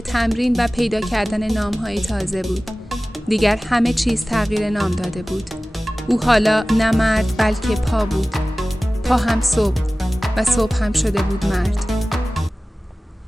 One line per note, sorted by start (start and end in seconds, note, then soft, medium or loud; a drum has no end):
0.08 0.16 B1 medium
0.08 0.14 B3 medium
0.08 open hi-hat loud
0.20 0.36 B1 loud
0.20 closed hi-hat soft
0.31 0.35 D#3 medium
0.31 kick loud
0.31 closed hi-hat medium
0.44 closed hi-hat soft
0.55 0.71 B1 medium
0.55 0.61 F#3 medium
0.55 open hi-hat loud
0.67 closed hi-hat medium
0.79 0.85 D#3 medium
0.79 kick loud
0.79 closed hi-hat medium
1.02 1.19 F#1 medium
1.02 1.06 F#3 medium
1.02 open hi-hat loud
1.02 high woodblock medium
1.15 closed hi-hat medium
1.26 1.32 A3 loud
1.26 kick loud
1.26 closed hi-hat medium
1.49 1.66 B1 loud
1.49 1.56 B3 medium
1.49 open hi-hat loud
1.62 closed hi-hat medium
1.73 1.77 D#3 medium
1.73 kick loud
1.73 closed hi-hat medium
1.86 closed hi-hat soft
1.97 2.05 B1 medium
1.97 2.03 F#3 medium
1.97 open hi-hat loud
2.09 2.25 B1 loud
2.09 closed hi-hat soft
2.20 2.27 D#3 medium
2.20 kick loud
2.20 closed hi-hat medium
2.33 closed hi-hat soft
2.44 2.60 B1 medium
2.44 2.48 F#3 medium
2.44 open hi-hat loud
2.56 closed hi-hat medium
2.67 2.74 A3 loud
2.67 kick loud
2.67 closed hi-hat medium
2.91 3.08 F#1 medium
2.91 2.98 B3 medium
2.91 open hi-hat loud
2.91 high woodblock medium
3.04 closed hi-hat medium
3.15 3.19 D#3 medium
3.15 kick loud
3.15 closed hi-hat medium
3.38 3.55 A1 loud
3.38 3.45 E3 medium
3.38 open hi-hat loud
3.51 closed hi-hat soft
3.62 3.68 D#3 medium
3.62 kick loud
3.62 closed hi-hat medium
3.75 closed hi-hat soft
3.86 3.94 A1 medium
3.86 3.90 E3 medium
3.86 open hi-hat loud
3.98 4.14 A1 loud
3.98 closed hi-hat soft
4.09 4.13 D#3 medium
4.09 kick loud
4.09 closed hi-hat medium
4.22 closed hi-hat soft
4.33 4.49 A1 medium
4.33 4.39 E3 medium
4.33 open hi-hat loud
4.45 closed hi-hat soft
4.56 4.63 D#3 medium
4.56 kick loud
4.56 closed hi-hat medium
4.80 4.97 E2 medium
4.80 4.84 E3 medium
4.80 open hi-hat loud
4.80 high woodblock medium
4.93 closed hi-hat medium
5.04 5.08 D#3 medium
5.04 kick loud
5.04 closed hi-hat medium
5.27 5.44 A1 loud
5.27 5.34 E3 medium
5.27 kick loud
5.27 open hi-hat loud
5.40 closed hi-hat soft
5.51 5.55 D#3 medium
5.51 kick loud
5.51 closed hi-hat medium
5.63 closed hi-hat soft
5.75 5.83 A1 medium
5.75 5.81 E3 medium
5.75 kick loud
5.75 open hi-hat loud
5.87 6.03 A1 loud
5.87 closed hi-hat soft
5.87 high woodblock medium
5.98 6.02 D#3 medium
5.98 kick loud
5.98 closed hi-hat medium
6.11 kick medium
6.11 closed hi-hat soft
6.22 6.38 E1 medium
6.22 6.26 D#3 medium
6.22 kick loud
6.22 open hi-hat loud
6.34 kick medium
6.34 closed hi-hat medium
6.45 6.49 D#3 medium
6.45 kick loud
6.45 closed hi-hat medium
6.58 kick medium
6.69 6.86 A1 medium
6.69 6.73 D#3 medium
6.69 kick loud
6.69 open hi-hat loud
6.69 high woodblock medium
6.82 kick medium
6.82 closed hi-hat medium
6.93 6.97 D#3 loud
6.93 kick loud
6.93 closed hi-hat medium
6.93 crash loud
6.93 shaker medium
7.05 shaker soft
7.16 7.33 B1 loud
7.16 7.23 F#3 medium
7.16 open hi-hat loud
7.29 closed hi-hat medium
7.29 shaker medium
7.40 7.50 A3 medium
7.40 kick loud
7.40 clap loud
7.40 closed hi-hat medium
7.40 shaker medium
7.53 closed hi-hat soft
7.53 shaker soft
7.64 7.72 B1 medium
7.64 7.73 B3 loud
7.64 open hi-hat loud
7.76 7.92 B1 loud
7.76 closed hi-hat medium
7.76 shaker medium
7.87 7.94 D#4 medium
7.87 kick loud
7.87 closed hi-hat medium
7.87 shaker medium
8.00 clap soft
8.00 closed hi-hat soft
8.00 shaker soft
8.11 8.27 B1 medium
8.11 8.15 D#3 medium
8.11 open hi-hat loud
8.23 closed hi-hat medium
8.23 shaker medium
8.35 8.38 D#3 loud
8.35 kick loud
8.35 clap loud
8.35 closed hi-hat medium
8.35 shaker medium
8.47 shaker soft
8.58 8.75 F#1 medium
8.58 8.65 F#3 medium
8.58 open hi-hat loud
8.58 high woodblock medium
8.71 closed hi-hat medium
8.71 shaker medium
8.82 8.91 A3 medium
8.82 kick loud
8.82 closed hi-hat medium
8.82 shaker medium
8.94 shaker soft
9.05 9.22 B1 loud
9.05 9.15 B3 loud
9.05 open hi-hat loud
9.18 closed hi-hat medium
9.18 shaker medium
9.29 9.35 D#4 medium
9.29 kick loud
9.29 clap loud
9.29 closed hi-hat medium
9.29 shaker medium
9.41 closed hi-hat soft
9.41 shaker soft
9.53 9.61 B1 medium
9.53 9.56 D#3 medium
9.53 open hi-hat loud
9.65 9.81 B1 loud
9.65 closed hi-hat medium
9.65 shaker medium
9.76 9.80 D#3 loud
9.76 kick loud
9.76 closed hi-hat medium
9.76 shaker medium
9.89 closed hi-hat soft
9.89 shaker soft
10.00 10.16 B1 medium
10.00 10.06 F#3 medium
10.00 open hi-hat loud
10.12 closed hi-hat medium
10.12 shaker medium
10.23 10.33 A3 medium
10.23 kick loud
10.23 clap loud
10.23 closed hi-hat medium
10.23 shaker medium
10.36 shaker soft
10.47 10.64 F#1 medium
10.47 10.57 B3 loud
10.47 open hi-hat loud
10.47 high woodblock medium
10.60 closed hi-hat medium
10.60 shaker medium
10.71 10.77 B3 medium
10.71 kick loud
10.71 closed hi-hat medium
10.71 shaker medium
10.83 shaker soft
10.94 11.11 A1 loud
10.94 10.98 D#3 medium
10.94 open hi-hat loud
11.07 closed hi-hat medium
11.07 shaker medium
11.18 11.22 D#3 loud
11.18 kick loud
11.18 clap loud
11.18 closed hi-hat medium
11.18 shaker medium
11.30 closed hi-hat soft
11.30 shaker soft
11.42 11.50 A1 medium
11.42 11.48 E3 medium
11.42 open hi-hat loud
11.54 11.70 A1 loud
11.54 closed hi-hat soft
11.54 shaker medium
11.65 11.75 G#3 medium
11.65 kick loud
11.65 closed hi-hat medium
11.65 shaker medium
11.78 clap soft
11.78 closed hi-hat soft
11.78 shaker soft
11.89 12.05 A1 medium
11.89 11.99 A3 loud
11.89 open hi-hat loud
12.01 closed hi-hat medium
12.01 shaker medium
12.13 12.19 B3 medium
12.13 kick loud
12.13 clap loud
12.13 closed hi-hat medium
12.13 shaker medium
12.25 shaker soft
12.36 12.49 E2 medium
12.36 12.40 D#3 medium
12.36 open hi-hat loud
12.36 high woodblock medium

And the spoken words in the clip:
تمرین و پیدا کردن نامهای تازه بود. دیگر همه چیز تغییر نام داده بود. او حالا نه مرد بلکه پا بود. پا هم صبح. و صبح هم شده بود مرد